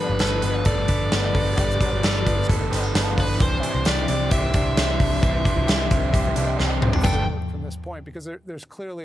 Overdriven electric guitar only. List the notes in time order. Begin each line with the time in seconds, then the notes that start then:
Already playing: B4
0.00 D4 A4
0.20 A3 D4 A4 B4
0.42 D4 A4 B4
0.64 G3 A3 D4 A4 B4
0.88 D4 A4 B4
1.12 A3 D4 A4 B4
1.35 D4 A4 B4
1.57 G3 A3 D4 A4 B4
1.80 D4 A4 B4
2.02 A3 D4 A4 B4
2.24 D4 A4 B4
2.48 G3 A3 D4 A4 B4
2.70 D4 A4 B4
2.92 A3 D4 A4 B4
3.16 D4 A4 B4
3.38 C3 E3 C4 D4 G4
3.61 C4 D4 G4
3.85 E3 C4 D4 G4
4.08 C4 D4 G4
4.32 C3 E3 C4 D4 G4
4.54 C4 D4 G4
4.77 E3 C4 D4 G4
4.99 C4 D4 G4
5.22 C3 E3 C4 D4 G4
5.44 C4 D4 G4
5.67 E3 C4 D4 G4
5.90 C4 D4 G4
6.13 C3 E3 C4 D4 G4
6.36 C4 D4 G4
6.58 E3 C4 D4 G4
6.81 C4 D4 G4
7.04 G3 A3 D4 G4 B4